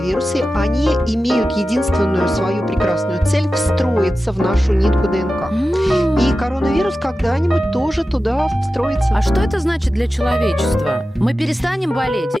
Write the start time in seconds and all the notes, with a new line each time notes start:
0.10 F2 C5
0.14 C4 F4 G#4
0.41 D4 D5
0.54 C2
0.58 D4 D5
0.86 C4 F4 G#4 C5
0.99 D2
1.29 A#3 C#4 D#4 E4 G4 A#4 D#5
1.43 D#2
1.76 C#4 G4 A#4 C#5
1.88 E2
1.92 D#4 G4 A#4 D#5
2.17 A#3 C#4 D#4 E4 G4 A#4 D#5
2.33 A2
2.37 C#4 G4 A#4 C#5
2.62 A#3 C4 D#4 F4
2.77 G#2 D#4 A#4 D#5
2.81 C5
3.21 G2 D4 D5
3.52 D#4 A#4 C5 D#5
3.65 F2 D#4 A#4 C5 D#5
3.96 C4 F4 G#4 C5
4.09 A#1
4.39 G#3 C4 D4 F4
4.53 C2
4.84 G#3 C4 D4 F4
4.98 D2
5.29 D5
5.42 D#2
5.73 A#4
5.86 C2 D#5
6.16 G3 A#3 D4 F4
6.31 D2
6.61 G3 A#3 D4 G4
6.75 D#2 D5
7.19 F2
7.24 A#4
7.50 D#5
7.63 G2
7.78 D#2
7.93 D2
8.07 C2
8.39 G5
8.51 G1
8.83 D#5
8.95 A#1
9.01 G5
9.25 G3 A#3 C#4 E4
9.39 D#2
9.83 C#2
10.20 D5
10.27 D#2 D#5
10.42 D5
10.52 C#5
10.58 G3 A#3 C4 D#4
10.64 B4
10.71 G#2 C5
10.86 D#5
11.15 A#2
11.60 C3
11.91 A#4
12.04 C#3 B4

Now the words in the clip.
вирусы, они имеют единственную свою прекрасную цель– встроиться в нашу нитку ДНК. Mm. И коронавирус когда-нибудь тоже туда встроится. А что это значит для человечества? Мы перестанем болеть?